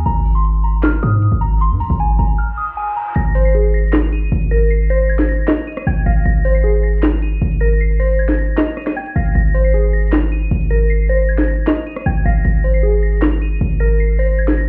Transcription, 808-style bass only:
0, 0, Header, 1, 2, 480
1, 0, Start_track
1, 0, Key_signature, -4, "major"
1, 0, Tempo, 387097
1, 76, Time_signature, 4, 2, 24, 8
1, 18209, End_track
2, 0, Start_track
2, 0, Title_t, "808-style bass"
2, 0, Program_c, 0, 38
2, 73, Note_on_c, 0, 32, 110
2, 1226, Note_off_c, 0, 32, 0
2, 1274, Note_on_c, 0, 44, 104
2, 1621, Note_off_c, 0, 44, 0
2, 1634, Note_on_c, 0, 32, 110
2, 2115, Note_on_c, 0, 44, 100
2, 2134, Note_off_c, 0, 32, 0
2, 2236, Note_on_c, 0, 32, 96
2, 2255, Note_off_c, 0, 44, 0
2, 2350, Note_off_c, 0, 32, 0
2, 2355, Note_on_c, 0, 32, 102
2, 2701, Note_off_c, 0, 32, 0
2, 2716, Note_on_c, 0, 32, 105
2, 2946, Note_off_c, 0, 32, 0
2, 3917, Note_on_c, 0, 32, 113
2, 5306, Note_off_c, 0, 32, 0
2, 5355, Note_on_c, 0, 32, 110
2, 6746, Note_off_c, 0, 32, 0
2, 7276, Note_on_c, 0, 32, 108
2, 7506, Note_off_c, 0, 32, 0
2, 7516, Note_on_c, 0, 32, 108
2, 7746, Note_off_c, 0, 32, 0
2, 7756, Note_on_c, 0, 32, 114
2, 9146, Note_off_c, 0, 32, 0
2, 9195, Note_on_c, 0, 32, 105
2, 10586, Note_off_c, 0, 32, 0
2, 11357, Note_on_c, 0, 32, 106
2, 11586, Note_off_c, 0, 32, 0
2, 11596, Note_on_c, 0, 32, 116
2, 12986, Note_off_c, 0, 32, 0
2, 13035, Note_on_c, 0, 32, 106
2, 14426, Note_off_c, 0, 32, 0
2, 14955, Note_on_c, 0, 32, 104
2, 15186, Note_off_c, 0, 32, 0
2, 15196, Note_on_c, 0, 32, 105
2, 15426, Note_off_c, 0, 32, 0
2, 15436, Note_on_c, 0, 32, 112
2, 16826, Note_off_c, 0, 32, 0
2, 16876, Note_on_c, 0, 32, 109
2, 18209, Note_off_c, 0, 32, 0
2, 18209, End_track
0, 0, End_of_file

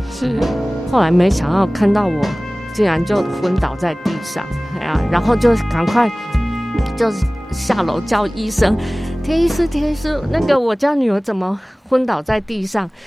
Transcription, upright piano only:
0, 0, Header, 1, 2, 480
1, 0, Start_track
1, 0, Tempo, 909091
1, 694, Time_signature, 4, 2, 24, 8
1, 5576, End_track
2, 0, Start_track
2, 0, Title_t, "Upright piano"
2, 0, Program_c, 0, 0
2, 0, Control_c, 0, 64, 127
2, 0, Note_on_c, 0, 53, 75
2, 0, Note_on_c, 0, 55, 80
2, 0, Note_on_c, 0, 58, 75
2, 0, Note_on_c, 0, 61, 77
2, 0, Note_on_c, 0, 67, 86
2, 195, Note_on_c, 0, 50, 103
2, 203, Note_on_c, 0, 57, 89
2, 206, Note_off_c, 0, 53, 0
2, 211, Note_off_c, 0, 55, 0
2, 211, Note_off_c, 0, 61, 0
2, 213, Note_on_c, 0, 59, 94
2, 215, Note_off_c, 0, 58, 0
2, 219, Note_on_c, 0, 61, 89
2, 221, Control_c, 0, 64, 0
2, 224, Note_off_c, 0, 67, 0
2, 229, Note_on_c, 0, 64, 110
2, 322, Control_c, 0, 64, 127
2, 610, Note_off_c, 0, 50, 0
2, 614, Note_off_c, 0, 57, 0
2, 618, Note_off_c, 0, 59, 0
2, 622, Note_off_c, 0, 61, 0
2, 626, Note_off_c, 0, 64, 0
2, 679, Note_on_c, 0, 49, 71
2, 689, Note_on_c, 0, 56, 63
2, 696, Note_on_c, 0, 58, 74
2, 702, Control_c, 0, 64, 0
2, 704, Note_on_c, 0, 60, 62
2, 712, Note_on_c, 0, 63, 76
2, 785, Control_c, 0, 64, 127
2, 1403, Note_off_c, 0, 49, 0
2, 1408, Note_off_c, 0, 56, 0
2, 1411, Note_off_c, 0, 58, 0
2, 1415, Note_off_c, 0, 60, 0
2, 1419, Note_off_c, 0, 63, 0
2, 1643, Note_on_c, 0, 48, 53
2, 1652, Note_on_c, 0, 56, 62
2, 1658, Note_on_c, 0, 58, 63
2, 1667, Note_on_c, 0, 60, 64
2, 1675, Note_on_c, 0, 49, 69
2, 1675, Note_on_c, 0, 65, 82
2, 1690, Note_off_c, 0, 48, 0
2, 2369, Note_off_c, 0, 56, 0
2, 2372, Note_off_c, 0, 58, 0
2, 2377, Note_off_c, 0, 60, 0
2, 2381, Note_off_c, 0, 49, 0
2, 2381, Note_off_c, 0, 65, 0
2, 2606, Note_on_c, 0, 51, 69
2, 2616, Note_on_c, 0, 56, 61
2, 2621, Control_c, 0, 64, 0
2, 2623, Note_on_c, 0, 58, 67
2, 2632, Note_on_c, 0, 60, 66
2, 2640, Note_on_c, 0, 79, 86
2, 2711, Control_c, 0, 64, 127
2, 3326, Note_off_c, 0, 51, 0
2, 3331, Note_off_c, 0, 56, 0
2, 3335, Note_off_c, 0, 58, 0
2, 3339, Note_off_c, 0, 60, 0
2, 3343, Note_off_c, 0, 79, 0
2, 3560, Note_on_c, 0, 51, 77
2, 3569, Note_on_c, 0, 56, 68
2, 3577, Note_on_c, 0, 58, 79
2, 3586, Note_on_c, 0, 60, 80
2, 3595, Note_on_c, 0, 79, 84
2, 4283, Note_off_c, 0, 51, 0
2, 4288, Note_off_c, 0, 56, 0
2, 4292, Note_off_c, 0, 58, 0
2, 4297, Note_off_c, 0, 60, 0
2, 4301, Note_off_c, 0, 79, 0
2, 4528, Note_on_c, 0, 53, 86
2, 4537, Note_on_c, 0, 56, 72
2, 4542, Control_c, 0, 64, 0
2, 4545, Note_on_c, 0, 60, 80
2, 4554, Note_on_c, 0, 63, 78
2, 4561, Note_on_c, 0, 67, 93
2, 4644, Control_c, 0, 64, 127
2, 5247, Note_off_c, 0, 53, 0
2, 5252, Note_off_c, 0, 56, 0
2, 5256, Note_off_c, 0, 60, 0
2, 5261, Note_off_c, 0, 63, 0
2, 5264, Note_off_c, 0, 67, 0
2, 5481, Note_on_c, 0, 53, 86
2, 5489, Note_on_c, 0, 56, 75
2, 5499, Note_on_c, 0, 60, 72
2, 5506, Note_on_c, 0, 63, 70
2, 5513, Note_on_c, 0, 65, 72
2, 5546, Note_off_c, 0, 65, 0
2, 5549, Note_on_c, 0, 67, 86
2, 5576, Note_off_c, 0, 53, 0
2, 5576, Note_off_c, 0, 56, 0
2, 5576, Note_off_c, 0, 60, 0
2, 5576, Note_off_c, 0, 63, 0
2, 5576, Note_off_c, 0, 67, 0
2, 5576, End_track
0, 0, End_of_file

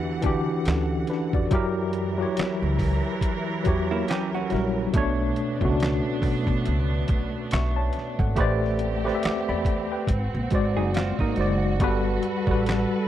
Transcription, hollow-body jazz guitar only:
0, 0, Header, 1, 2, 480
1, 0, Start_track
1, 0, Tempo, 857143
1, 847, Time_signature, 4, 2, 24, 8
1, 7319, End_track
2, 0, Start_track
2, 0, Title_t, "Hollow-body jazz guitar"
2, 0, Program_c, 0, 26
2, 2191, Note_on_c, 0, 64, 76
2, 2194, Note_on_c, 0, 58, 68
2, 2286, Note_off_c, 0, 64, 0
2, 2287, Note_off_c, 0, 58, 0
2, 2295, Note_on_c, 0, 61, 64
2, 2295, Note_on_c, 0, 67, 73
2, 2420, Note_off_c, 0, 67, 0
2, 2421, Note_off_c, 0, 61, 0
2, 2433, Note_on_c, 0, 66, 79
2, 2439, Note_on_c, 0, 61, 67
2, 2755, Note_off_c, 0, 66, 0
2, 2758, Note_off_c, 0, 61, 0
2, 6029, Note_on_c, 0, 68, 70
2, 6035, Note_on_c, 0, 63, 62
2, 6125, Note_off_c, 0, 68, 0
2, 6128, Note_off_c, 0, 63, 0
2, 6137, Note_on_c, 0, 60, 67
2, 6137, Note_on_c, 0, 65, 70
2, 6261, Note_off_c, 0, 65, 0
2, 6262, Note_off_c, 0, 60, 0
2, 6272, Note_on_c, 0, 63, 75
2, 6277, Note_on_c, 0, 58, 60
2, 6594, Note_off_c, 0, 63, 0
2, 6597, Note_off_c, 0, 58, 0
2, 7319, End_track
0, 0, End_of_file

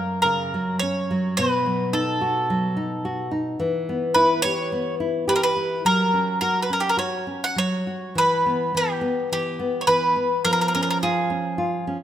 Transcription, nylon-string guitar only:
0, 0, Header, 1, 2, 480
1, 0, Start_track
1, 0, Tempo, 576369
1, 1148, Time_signature, 4, 2, 24, 8
1, 1148, Tempo, 554529
1, 4508, Tempo, 571429
1, 5948, Tempo, 590551
1, 7388, Tempo, 561798
1, 10194, End_track
2, 0, Start_track
2, 0, Title_t, "Nylon-string guitar"
2, 0, Program_c, 0, 24
2, 0, Note_on_c, 0, 42, 55
2, 0, Note_on_c, 0, 58, 47
2, 187, Note_off_c, 0, 58, 0
2, 205, Note_on_c, 0, 49, 51
2, 436, Note_off_c, 0, 49, 0
2, 450, Note_on_c, 0, 54, 47
2, 677, Note_off_c, 0, 54, 0
2, 688, Note_on_c, 0, 61, 51
2, 914, Note_off_c, 0, 61, 0
2, 921, Note_on_c, 0, 54, 49
2, 1125, Note_off_c, 0, 42, 0
2, 1144, Note_off_c, 0, 54, 0
2, 1155, Note_on_c, 0, 47, 61
2, 1393, Note_on_c, 0, 54, 46
2, 1622, Note_off_c, 0, 54, 0
2, 1626, Note_on_c, 0, 63, 56
2, 1858, Note_off_c, 0, 63, 0
2, 1870, Note_on_c, 0, 66, 54
2, 2099, Note_off_c, 0, 66, 0
2, 2118, Note_on_c, 0, 54, 54
2, 2343, Note_off_c, 0, 54, 0
2, 2349, Note_on_c, 0, 63, 53
2, 2575, Note_off_c, 0, 63, 0
2, 2594, Note_on_c, 0, 66, 59
2, 2816, Note_off_c, 0, 66, 0
2, 2823, Note_on_c, 0, 63, 53
2, 3023, Note_off_c, 0, 47, 0
2, 3051, Note_off_c, 0, 63, 0
2, 3067, Note_on_c, 0, 52, 67
2, 3322, Note_on_c, 0, 59, 49
2, 3545, Note_off_c, 0, 59, 0
2, 3552, Note_on_c, 0, 64, 58
2, 3782, Note_off_c, 0, 64, 0
2, 3804, Note_on_c, 0, 67, 55
2, 4028, Note_off_c, 0, 67, 0
2, 4042, Note_on_c, 0, 59, 57
2, 4268, Note_off_c, 0, 59, 0
2, 4283, Note_on_c, 0, 64, 54
2, 4511, Note_off_c, 0, 64, 0
2, 4521, Note_on_c, 0, 67, 59
2, 4747, Note_off_c, 0, 67, 0
2, 4764, Note_on_c, 0, 64, 47
2, 4959, Note_off_c, 0, 52, 0
2, 4988, Note_off_c, 0, 64, 0
2, 5003, Note_on_c, 0, 54, 64
2, 5244, Note_on_c, 0, 61, 46
2, 5469, Note_off_c, 0, 61, 0
2, 5480, Note_on_c, 0, 66, 52
2, 5708, Note_off_c, 0, 66, 0
2, 5717, Note_on_c, 0, 61, 46
2, 5946, Note_off_c, 0, 61, 0
2, 5946, Note_on_c, 0, 66, 46
2, 6176, Note_off_c, 0, 66, 0
2, 6187, Note_on_c, 0, 61, 44
2, 6415, Note_off_c, 0, 54, 0
2, 6421, Note_off_c, 0, 61, 0
2, 6424, Note_on_c, 0, 54, 48
2, 6663, Note_off_c, 0, 54, 0
2, 6675, Note_on_c, 0, 66, 41
2, 6906, Note_on_c, 0, 52, 55
2, 6909, Note_off_c, 0, 66, 0
2, 7156, Note_on_c, 0, 59, 44
2, 7377, Note_off_c, 0, 52, 0
2, 7383, Note_off_c, 0, 59, 0
2, 7387, Note_on_c, 0, 52, 49
2, 7616, Note_on_c, 0, 59, 51
2, 7623, Note_off_c, 0, 52, 0
2, 7857, Note_off_c, 0, 59, 0
2, 7877, Note_on_c, 0, 52, 49
2, 8107, Note_off_c, 0, 52, 0
2, 8113, Note_on_c, 0, 59, 49
2, 8345, Note_off_c, 0, 59, 0
2, 8352, Note_on_c, 0, 52, 54
2, 8587, Note_off_c, 0, 52, 0
2, 8596, Note_on_c, 0, 59, 46
2, 8834, Note_off_c, 0, 59, 0
2, 8842, Note_on_c, 0, 53, 63
2, 9103, Note_on_c, 0, 61, 49
2, 9324, Note_off_c, 0, 61, 0
2, 9338, Note_on_c, 0, 65, 53
2, 9559, Note_off_c, 0, 65, 0
2, 9570, Note_on_c, 0, 61, 54
2, 9795, Note_off_c, 0, 61, 0
2, 9809, Note_on_c, 0, 65, 57
2, 10033, Note_off_c, 0, 65, 0
2, 10060, Note_on_c, 0, 61, 53
2, 10194, Note_off_c, 0, 53, 0
2, 10194, Note_off_c, 0, 61, 0
2, 10194, End_track
0, 0, End_of_file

